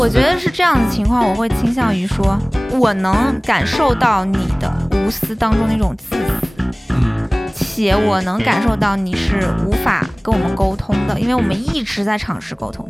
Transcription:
0.02 closed hi-hat
0.15 G3 C#4 F#4, kick, closed hi-hat
0.31 muted slap bass stroke, snare, closed hi-hat
0.46 snare
0.75 B1 G3 C#4 G4, kick, open hi-hat
0.91 closed hi-hat
1.05 kick, closed hi-hat
1.21 G3 C#4 F#4
1.35 muted slap bass stroke, closed hi-hat
1.50 C#2 G3 C#4 F#4, kick, closed hi-hat
1.65 muted slap bass stroke, snare
1.81 E2, snare
1.94 open hi-hat
2.10 F1, closed hi-hat
2.23 E1, kick, closed hi-hat
2.40 closed hi-hat
2.53 B3 D4 G4, kick, closed hi-hat
2.69 muted slap bass stroke, snare, closed hi-hat
2.83 snare
2.99 closed hi-hat
3.13 D2 B3 D4 A4, kick, snare, closed hi-hat
3.29 closed hi-hat
3.44 muted slap bass stroke, closed hi-hat
3.59 E2, closed hi-hat
3.73 B3 D4 A4, closed hi-hat
3.89 A1, kick, closed hi-hat
4.04 snare
4.19 closed hi-hat
4.33 B1, open hi-hat
4.49 F1, kick, snare, closed hi-hat
4.63 E1, closed hi-hat
4.80 closed hi-hat
4.92 B3 D4 G4, kick, closed hi-hat
5.08 muted slap bass stroke, snare, closed hi-hat
5.23 snare
5.39 closed hi-hat
5.52 G1 B3 D4 A4, kick, closed hi-hat
5.68 closed hi-hat
5.82 kick, closed hi-hat
5.98 closed hi-hat
6.12 B3 D4 G4, muted slap bass stroke, closed hi-hat
6.28 A1, kick, closed hi-hat
6.43 muted slap bass stroke, snare
6.58 B1, snare, closed hi-hat
6.72 open hi-hat
6.89 A#1, snare, closed hi-hat
7.02 A1, kick, closed hi-hat
7.18 closed hi-hat
7.32 G3 C#4 F#4, kick, closed hi-hat
7.47 muted slap bass stroke, snare, closed hi-hat
7.61 snare
7.77 closed hi-hat
7.91 G2 G3 C#4 G4, kick, snare, open hi-hat
8.07 closed hi-hat
8.21 muted slap bass stroke, closed hi-hat
8.38 A2, closed hi-hat
8.52 G3 C#4 G4, closed hi-hat
8.67 C#2, kick, closed hi-hat
8.82 snare
8.98 closed hi-hat
9.12 E2, open hi-hat
9.27 A#1, kick, closed hi-hat
9.41 A1, closed hi-hat
9.58 closed hi-hat
9.72 G3 C#4 F#4, kick, closed hi-hat
9.88 muted slap bass stroke, snare, closed hi-hat
10.02 snare
10.17 closed hi-hat
10.32 B1 G3 C#4 G4, kick, closed hi-hat
10.48 closed hi-hat
10.62 kick, snare
10.91 C#2 G3 C#4 F#4, snare
11.08 snare
11.22 muted slap bass stroke, snare
11.38 E2
11.52 snare
11.67 F1, snare

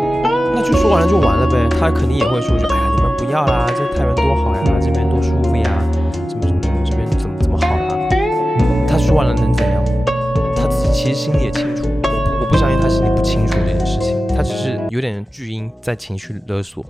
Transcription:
Already playing: C#3 E3 B3 D#4 E4 G#4
0.02 D#4
0.23 B3 B4
0.52 D#4
0.68 C#4 D#4
0.72 D#2 D#3 F4 C#5, kick, closed hi-hat, crash
0.77 F#4
1.01 F#3, closed hi-hat
1.21 C#4 C#5, kick
1.50 F4, closed hi-hat
1.71 F#3, finger snap, closed hi-hat
1.99 C#4, closed hi-hat
2.20 C#2 F4 D#5, closed hi-hat
2.48 C#2 C#4, kick, closed hi-hat
2.64 D#5
2.69 C2 C#5, closed hi-hat
2.98 F#3, kick, closed hi-hat
3.18 C#4, closed hi-hat
3.47 A#1 F4 C#5, kick
3.68 F#3, finger snap, closed hi-hat
3.96 C#2 C#4, closed hi-hat
4.17 D2 F4 A#4, closed hi-hat
4.45 C#4
4.62 D#3 C#4
4.66 D#2 F5, kick, closed hi-hat
4.70 F#4
4.94 F#3, closed hi-hat
5.15 C#4
5.44 F4, closed hi-hat
5.64 F#3, finger snap, closed hi-hat
5.93 C#4, closed hi-hat
6.13 F2 F4, closed hi-hat
6.42 F2 C#4, closed hi-hat
6.63 C#2 D#3, closed hi-hat
6.91 F#3, closed hi-hat
7.12 C#4, kick, closed hi-hat
7.41 D#2, kick
7.61 F#3 F#4, finger snap, closed hi-hat
7.90 C#4, closed hi-hat
8.10 F4 A4, kick, closed hi-hat
8.39 C#4
8.55 B2 A3
8.60 B1 B3 D4, kick, closed hi-hat
8.64 B4
8.70 C#5
8.88 D4, closed hi-hat
9.09 A4 C#5, kick
9.37 C#5, closed hi-hat
9.58 D4, finger snap, closed hi-hat
9.86 A4, closed hi-hat
10.07 A1 C#5, closed hi-hat
10.36 A1 A4, kick, closed hi-hat
10.56 G#1 B3, closed hi-hat
10.85 D4, kick, closed hi-hat
11.05 A4, closed hi-hat
11.34 F#1 C#5, kick
11.55 D4, finger snap, closed hi-hat
11.83 A1 A4, closed hi-hat
12.04 G1 C#5 E5, closed hi-hat
12.32 A4
12.49 G#2 F#3 G#3
12.53 G#1 E4 C5, kick, closed hi-hat
12.57 C5
12.81 E4, closed hi-hat
13.02 F#4
13.30 C5, closed hi-hat
13.51 E4, finger snap, closed hi-hat
13.80 F#4, closed hi-hat
14.00 C2 C5, open hi-hat
14.29 C2 F#4, closed hi-hat
14.50 G#3
14.78 E4

